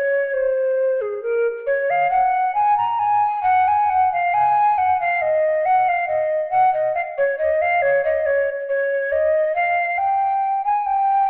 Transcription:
0, 0, Header, 1, 2, 480
1, 0, Start_track
1, 0, Tempo, 884956
1, 902, Time_signature, 4, 2, 24, 8
1, 2824, Tempo, 872093
1, 6175, End_track
2, 0, Start_track
2, 0, Title_t, "Recorder"
2, 0, Program_c, 0, 74
2, 0, Note_on_c, 0, 73, 69
2, 182, Note_on_c, 0, 72, 62
2, 190, Note_off_c, 0, 73, 0
2, 549, Note_on_c, 0, 68, 62
2, 558, Note_off_c, 0, 72, 0
2, 664, Note_off_c, 0, 68, 0
2, 667, Note_on_c, 0, 70, 73
2, 797, Note_off_c, 0, 70, 0
2, 903, Note_on_c, 0, 73, 85
2, 1031, Note_on_c, 0, 77, 69
2, 1039, Note_off_c, 0, 73, 0
2, 1138, Note_off_c, 0, 77, 0
2, 1141, Note_on_c, 0, 78, 71
2, 1376, Note_off_c, 0, 78, 0
2, 1381, Note_on_c, 0, 80, 70
2, 1500, Note_off_c, 0, 80, 0
2, 1507, Note_on_c, 0, 82, 67
2, 1622, Note_on_c, 0, 80, 74
2, 1630, Note_off_c, 0, 82, 0
2, 1856, Note_off_c, 0, 80, 0
2, 1860, Note_on_c, 0, 78, 88
2, 1994, Note_on_c, 0, 80, 70
2, 2002, Note_off_c, 0, 78, 0
2, 2114, Note_on_c, 0, 78, 68
2, 2122, Note_off_c, 0, 80, 0
2, 2231, Note_off_c, 0, 78, 0
2, 2238, Note_on_c, 0, 77, 71
2, 2353, Note_on_c, 0, 80, 85
2, 2361, Note_off_c, 0, 77, 0
2, 2593, Note_on_c, 0, 78, 77
2, 2601, Note_off_c, 0, 80, 0
2, 2709, Note_off_c, 0, 78, 0
2, 2715, Note_on_c, 0, 77, 79
2, 2830, Note_on_c, 0, 75, 78
2, 2838, Note_off_c, 0, 77, 0
2, 3070, Note_on_c, 0, 78, 74
2, 3079, Note_off_c, 0, 75, 0
2, 3196, Note_on_c, 0, 77, 68
2, 3204, Note_off_c, 0, 78, 0
2, 3301, Note_off_c, 0, 77, 0
2, 3305, Note_on_c, 0, 75, 81
2, 3535, Note_off_c, 0, 75, 0
2, 3542, Note_on_c, 0, 78, 76
2, 3657, Note_off_c, 0, 78, 0
2, 3667, Note_on_c, 0, 75, 72
2, 3780, Note_off_c, 0, 75, 0
2, 3784, Note_on_c, 0, 77, 88
2, 3817, Note_off_c, 0, 77, 0
2, 3909, Note_on_c, 0, 73, 75
2, 4019, Note_off_c, 0, 73, 0
2, 4022, Note_on_c, 0, 75, 72
2, 4150, Note_on_c, 0, 77, 83
2, 4158, Note_off_c, 0, 75, 0
2, 4262, Note_on_c, 0, 73, 92
2, 4271, Note_off_c, 0, 77, 0
2, 4383, Note_off_c, 0, 73, 0
2, 4388, Note_on_c, 0, 75, 73
2, 4503, Note_on_c, 0, 73, 78
2, 4512, Note_off_c, 0, 75, 0
2, 4635, Note_off_c, 0, 73, 0
2, 4742, Note_on_c, 0, 73, 86
2, 4978, Note_on_c, 0, 75, 83
2, 4986, Note_off_c, 0, 73, 0
2, 5215, Note_off_c, 0, 75, 0
2, 5217, Note_on_c, 0, 77, 79
2, 5451, Note_on_c, 0, 79, 89
2, 5459, Note_off_c, 0, 77, 0
2, 5817, Note_off_c, 0, 79, 0
2, 5822, Note_on_c, 0, 80, 70
2, 5937, Note_on_c, 0, 79, 75
2, 5946, Note_off_c, 0, 80, 0
2, 6175, Note_off_c, 0, 79, 0
2, 6175, End_track
0, 0, End_of_file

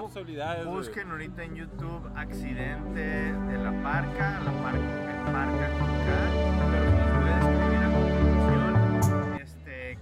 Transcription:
0, 0, Header, 1, 5, 480
1, 0, Start_track
1, 0, Key_signature, 1, "major"
1, 0, Tempo, 535714
1, 405, Time_signature, 4, 2, 24, 8
1, 8400, End_track
2, 0, Start_track
2, 0, Title_t, "Ambient pad"
2, 0, Program_c, 0, 92
2, 406, Note_on_c, 0, 55, 80
2, 497, Note_on_c, 0, 59, 82
2, 695, Note_on_c, 0, 62, 85
2, 1091, Note_on_c, 0, 74, 78
2, 1781, Note_on_c, 0, 71, 60
2, 4245, Note_off_c, 0, 55, 0
2, 4248, Note_on_c, 0, 54, 69
2, 4446, Note_on_c, 0, 69, 70
2, 4468, Note_on_c, 0, 57, 73
2, 4986, Note_off_c, 0, 71, 0
2, 5709, Note_off_c, 0, 59, 0
2, 8085, Note_on_c, 0, 55, 69
2, 8086, Note_off_c, 0, 54, 0
2, 8086, Note_off_c, 0, 57, 0
2, 8400, Note_off_c, 0, 55, 0
2, 8400, Note_off_c, 0, 62, 0
2, 8400, Note_off_c, 0, 69, 0
2, 8400, Note_off_c, 0, 74, 0
2, 8400, End_track
3, 0, Start_track
3, 0, Title_t, "Synth arpeggio sound"
3, 0, Program_c, 1, 84
3, 400, Note_on_c, 1, 43, 89
3, 490, Note_off_c, 1, 43, 0
3, 882, Note_on_c, 1, 55, 90
3, 971, Note_off_c, 1, 55, 0
3, 1121, Note_on_c, 1, 54, 71
3, 1211, Note_off_c, 1, 54, 0
3, 1362, Note_on_c, 1, 55, 72
3, 1509, Note_off_c, 1, 55, 0
3, 1601, Note_on_c, 1, 49, 80
3, 1691, Note_off_c, 1, 49, 0
3, 2085, Note_on_c, 1, 55, 72
3, 2304, Note_off_c, 1, 55, 0
3, 2324, Note_on_c, 1, 47, 94
3, 2412, Note_off_c, 1, 47, 0
3, 2563, Note_on_c, 1, 54, 70
3, 2783, Note_off_c, 1, 54, 0
3, 2804, Note_on_c, 1, 55, 92
3, 2892, Note_off_c, 1, 55, 0
3, 3283, Note_on_c, 1, 55, 76
3, 3430, Note_off_c, 1, 55, 0
3, 3524, Note_on_c, 1, 49, 81
3, 3612, Note_off_c, 1, 49, 0
3, 3763, Note_on_c, 1, 50, 99
3, 3852, Note_off_c, 1, 50, 0
3, 4003, Note_on_c, 1, 49, 93
3, 4091, Note_off_c, 1, 49, 0
3, 4244, Note_on_c, 1, 38, 93
3, 4332, Note_off_c, 1, 38, 0
3, 4721, Note_on_c, 1, 50, 94
3, 4811, Note_off_c, 1, 50, 0
3, 4961, Note_on_c, 1, 49, 69
3, 5051, Note_off_c, 1, 49, 0
3, 5201, Note_on_c, 1, 50, 76
3, 5349, Note_off_c, 1, 50, 0
3, 5442, Note_on_c, 1, 42, 83
3, 5531, Note_off_c, 1, 42, 0
3, 5921, Note_on_c, 1, 50, 71
3, 6142, Note_off_c, 1, 50, 0
3, 6163, Note_on_c, 1, 42, 94
3, 6252, Note_off_c, 1, 42, 0
3, 6402, Note_on_c, 1, 49, 71
3, 6623, Note_off_c, 1, 49, 0
3, 6642, Note_on_c, 1, 50, 95
3, 6731, Note_off_c, 1, 50, 0
3, 7122, Note_on_c, 1, 50, 76
3, 7269, Note_off_c, 1, 50, 0
3, 7360, Note_on_c, 1, 38, 83
3, 7508, Note_off_c, 1, 38, 0
3, 7602, Note_on_c, 1, 49, 100
3, 7691, Note_off_c, 1, 49, 0
3, 7839, Note_on_c, 1, 45, 94
3, 7930, Note_off_c, 1, 45, 0
3, 8080, Note_on_c, 1, 43, 90
3, 8170, Note_off_c, 1, 43, 0
3, 8400, End_track
4, 0, Start_track
4, 0, Title_t, "Sub bass"
4, 0, Program_c, 2, 38
4, 404, Note_on_c, 2, 31, 76
4, 4220, Note_off_c, 2, 31, 0
4, 4245, Note_on_c, 2, 38, 82
4, 8061, Note_off_c, 2, 38, 0
4, 8400, End_track
5, 0, Start_track
5, 0, Title_t, "Drums"
5, 8085, Note_on_c, 9, 48, 39
5, 8085, Note_on_c, 9, 82, 56
5, 8174, Note_off_c, 9, 48, 0
5, 8174, Note_off_c, 9, 82, 0
5, 8400, End_track
0, 0, End_of_file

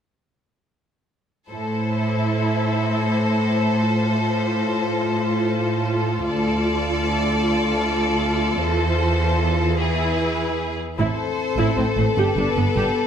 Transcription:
0, 0, Header, 1, 7, 480
1, 0, Start_track
1, 0, Key_signature, 0, "minor"
1, 0, Tempo, 395517
1, 1830, Time_signature, 12, 3, 24, 8
1, 15861, End_track
2, 0, Start_track
2, 0, Title_t, "Violin section"
2, 0, Program_c, 0, 48
2, 1823, Note_on_c, 0, 72, 32
2, 7531, Note_off_c, 0, 72, 0
2, 7574, Note_on_c, 0, 74, 42
2, 10439, Note_off_c, 0, 74, 0
2, 10466, Note_on_c, 0, 72, 46
2, 11892, Note_off_c, 0, 72, 0
2, 11900, Note_on_c, 0, 71, 40
2, 13098, Note_off_c, 0, 71, 0
2, 13329, Note_on_c, 0, 72, 39
2, 14727, Note_off_c, 0, 72, 0
2, 14778, Note_on_c, 0, 71, 37
2, 15861, Note_off_c, 0, 71, 0
2, 15861, End_track
3, 0, Start_track
3, 0, Title_t, "Violin section"
3, 0, Program_c, 1, 48
3, 1808, Note_on_c, 1, 69, 32
3, 7524, Note_off_c, 1, 69, 0
3, 7594, Note_on_c, 1, 69, 45
3, 11837, Note_off_c, 1, 69, 0
3, 11874, Note_on_c, 1, 68, 42
3, 13061, Note_off_c, 1, 68, 0
3, 13328, Note_on_c, 1, 69, 41
3, 15861, Note_off_c, 1, 69, 0
3, 15861, End_track
4, 0, Start_track
4, 0, Title_t, "Viola section"
4, 0, Program_c, 2, 48
4, 1836, Note_on_c, 2, 64, 31
4, 4670, Note_off_c, 2, 64, 0
4, 4714, Note_on_c, 2, 65, 34
4, 11831, Note_off_c, 2, 65, 0
4, 11906, Note_on_c, 2, 64, 44
4, 13101, Note_off_c, 2, 64, 0
4, 13343, Note_on_c, 2, 64, 39
4, 13562, Note_off_c, 2, 64, 0
4, 14049, Note_on_c, 2, 64, 44
4, 14275, Note_off_c, 2, 64, 0
4, 14289, Note_on_c, 2, 60, 28
4, 14386, Note_off_c, 2, 60, 0
4, 14534, Note_on_c, 2, 57, 33
4, 14630, Note_off_c, 2, 57, 0
4, 14788, Note_on_c, 2, 67, 42
4, 15006, Note_off_c, 2, 67, 0
4, 15040, Note_on_c, 2, 62, 29
4, 15131, Note_off_c, 2, 62, 0
4, 15269, Note_on_c, 2, 59, 36
4, 15362, Note_off_c, 2, 59, 0
4, 15485, Note_on_c, 2, 67, 43
4, 15713, Note_off_c, 2, 67, 0
4, 15861, End_track
5, 0, Start_track
5, 0, Title_t, "French horn section"
5, 0, Program_c, 3, 60
5, 13344, Note_on_c, 3, 60, 43
5, 13348, Note_on_c, 3, 69, 49
5, 14734, Note_off_c, 3, 60, 0
5, 14765, Note_on_c, 3, 59, 48
5, 15861, Note_off_c, 3, 59, 0
5, 15861, Note_off_c, 3, 69, 0
5, 15861, End_track
6, 0, Start_track
6, 0, Title_t, "Cello section"
6, 0, Program_c, 4, 48
6, 1821, Note_on_c, 4, 45, 40
6, 7530, Note_off_c, 4, 45, 0
6, 7592, Note_on_c, 4, 38, 42
6, 10399, Note_off_c, 4, 38, 0
6, 10442, Note_on_c, 4, 40, 50
6, 13087, Note_off_c, 4, 40, 0
6, 13343, Note_on_c, 4, 45, 50
6, 13437, Note_off_c, 4, 45, 0
6, 14057, Note_on_c, 4, 45, 47
6, 14153, Note_off_c, 4, 45, 0
6, 14290, Note_on_c, 4, 45, 29
6, 14387, Note_off_c, 4, 45, 0
6, 14529, Note_on_c, 4, 45, 35
6, 14626, Note_off_c, 4, 45, 0
6, 14768, Note_on_c, 4, 43, 43
6, 14866, Note_off_c, 4, 43, 0
6, 15008, Note_on_c, 4, 43, 36
6, 15105, Note_off_c, 4, 43, 0
6, 15248, Note_on_c, 4, 43, 39
6, 15345, Note_off_c, 4, 43, 0
6, 15475, Note_on_c, 4, 43, 44
6, 15572, Note_off_c, 4, 43, 0
6, 15861, End_track
7, 0, Start_track
7, 0, Title_t, "Double bass section"
7, 0, Program_c, 5, 48
7, 13334, Note_on_c, 5, 33, 36
7, 13430, Note_off_c, 5, 33, 0
7, 14040, Note_on_c, 5, 33, 46
7, 14137, Note_off_c, 5, 33, 0
7, 14288, Note_on_c, 5, 33, 28
7, 14385, Note_off_c, 5, 33, 0
7, 14532, Note_on_c, 5, 33, 34
7, 14629, Note_off_c, 5, 33, 0
7, 14763, Note_on_c, 5, 31, 46
7, 14860, Note_off_c, 5, 31, 0
7, 15003, Note_on_c, 5, 31, 32
7, 15100, Note_off_c, 5, 31, 0
7, 15245, Note_on_c, 5, 31, 33
7, 15342, Note_off_c, 5, 31, 0
7, 15486, Note_on_c, 5, 31, 42
7, 15583, Note_off_c, 5, 31, 0
7, 15861, End_track
0, 0, End_of_file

